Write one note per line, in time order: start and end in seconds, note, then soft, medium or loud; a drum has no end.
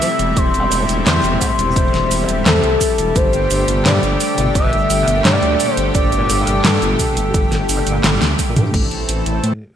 0.00 3.12 C3 medium
0.00 8.70 G3 medium
0.00 3.12 A3 medium
0.00 3.12 E4 medium
0.00 0.38 E5 loud
0.00 open hi-hat medium
0.00 cabasa medium
0.19 0.33 E1 medium
0.19 closed hi-hat soft
0.19 cabasa soft
0.37 0.50 E1 loud
0.37 1.06 C5 loud
0.37 kick loud
0.37 closed hi-hat medium
0.37 cabasa soft
0.54 0.68 E1 medium
0.54 closed hi-hat soft
0.54 cabasa soft
0.72 0.85 E1 medium
0.72 open hi-hat medium
0.72 cabasa medium
0.89 1.02 E1 medium
0.89 closed hi-hat medium
0.89 cabasa soft
1.06 1.20 E2 loud
1.06 2.48 C5 loud
1.06 snare loud
1.06 clap loud
1.06 closed hi-hat medium
1.06 cabasa soft
1.24 1.37 E1 medium
1.24 closed hi-hat soft
1.24 cabasa soft
1.41 kick medium
1.41 open hi-hat medium
1.41 cabasa medium
1.59 1.72 E1 medium
1.59 closed hi-hat medium
1.59 cabasa soft
1.76 1.90 E1 loud
1.76 kick loud
1.76 closed hi-hat medium
1.76 cabasa soft
1.94 2.07 E1 medium
1.94 snare soft
1.94 closed hi-hat soft
2.11 2.25 E1 loud
2.11 open hi-hat medium
2.11 cabasa medium
2.29 2.42 E1 medium
2.29 closed hi-hat soft
2.29 cabasa soft
2.46 2.59 E2 loud
2.46 3.18 A4 loud
2.46 snare loud
2.46 clap loud
2.46 closed hi-hat soft
2.46 cabasa soft
2.64 2.77 C2 medium
2.64 closed hi-hat soft
2.81 kick medium
2.81 open hi-hat medium
2.81 cabasa medium
2.98 3.12 E1 medium
2.98 closed hi-hat soft
2.98 cabasa soft
3.16 3.29 G1 loud
3.16 8.70 D3 medium
3.16 8.70 A3 medium
3.16 8.70 G4 medium
3.16 3.87 C5 loud
3.16 kick loud
3.16 closed hi-hat medium
3.16 cabasa soft
3.33 3.47 G1 medium
3.33 closed hi-hat soft
3.33 cabasa soft
3.51 3.64 G1 loud
3.51 open hi-hat medium
3.51 cabasa medium
3.68 3.82 G1 medium
3.68 closed hi-hat medium
3.68 cabasa soft
3.86 3.99 G2 loud
3.86 4.55 D5 loud
3.86 snare loud
3.86 clap loud
3.86 closed hi-hat medium
3.86 cabasa soft
4.03 4.17 G1 medium
4.03 closed hi-hat soft
4.03 cabasa soft
4.20 open hi-hat medium
4.20 cabasa medium
4.38 4.51 G1 medium
4.38 closed hi-hat medium
4.38 cabasa soft
4.55 4.69 G1 loud
4.55 5.21 E5 loud
4.55 kick loud
4.55 closed hi-hat medium
4.55 cabasa soft
4.73 4.86 G1 medium
4.73 closed hi-hat soft
4.90 5.04 G1 medium
4.90 open hi-hat medium
4.90 cabasa medium
5.08 5.21 G1 medium
5.08 closed hi-hat medium
5.08 cabasa soft
5.25 5.39 G2 loud
5.25 5.74 D5 loud
5.25 snare loud
5.25 clap loud
5.25 closed hi-hat medium
5.25 cabasa soft
5.42 5.56 D2 medium
5.42 closed hi-hat soft
5.60 open hi-hat medium
5.60 cabasa medium
5.74 5.91 G1 medium
5.74 5.91 C5 loud
5.74 closed hi-hat medium
5.74 cabasa soft
5.95 6.08 G1 loud
5.95 6.61 D5 loud
5.95 kick loud
5.95 closed hi-hat medium
5.95 cabasa soft
6.12 6.26 G1 medium
6.12 closed hi-hat soft
6.12 cabasa soft
6.30 6.43 G1 loud
6.30 open hi-hat medium
6.30 cabasa medium
6.47 6.61 G1 medium
6.47 closed hi-hat medium
6.47 cabasa soft
6.65 6.78 G2 loud
6.65 8.35 A4 medium
6.65 snare loud
6.65 clap loud
6.65 closed hi-hat medium
6.65 cabasa soft
6.82 6.96 G1 medium
6.82 closed hi-hat soft
6.82 cabasa soft
6.99 kick medium
6.99 open hi-hat medium
6.99 cabasa medium
7.17 7.30 G1 medium
7.17 closed hi-hat medium
7.17 cabasa soft
7.34 7.48 G1 loud
7.34 kick loud
7.34 closed hi-hat medium
7.34 cabasa soft
7.52 7.65 G1 medium
7.52 snare soft
7.52 closed hi-hat soft
7.52 cabasa soft
7.69 7.83 G1 loud
7.69 open hi-hat medium
7.69 cabasa medium
7.87 8.00 G1 medium
7.87 closed hi-hat medium
7.87 cabasa soft
8.04 8.18 G1 loud
8.04 snare loud
8.04 clap loud
8.04 closed hi-hat medium
8.04 high tom medium
8.04 cabasa soft
8.22 8.35 D2 medium
8.22 snare medium
8.22 closed hi-hat soft
8.22 cabasa soft
8.39 kick medium
8.39 open hi-hat medium
8.39 cabasa medium
8.56 8.70 G2 medium
8.56 closed hi-hat medium
8.56 mid tom medium
8.56 cabasa soft
8.74 8.87 A1 loud
8.74 9.54 E3 medium
8.74 9.54 A3 medium
8.74 9.54 C4 medium
8.74 9.54 A4 medium
8.74 kick loud
8.74 closed hi-hat medium
8.74 crash loud
8.91 9.05 A1 medium
8.91 closed hi-hat soft
9.09 9.22 A1 medium
9.09 closed hi-hat medium
9.26 9.40 A1 medium
9.26 closed hi-hat medium
9.44 9.54 A2 loud
9.44 closed hi-hat medium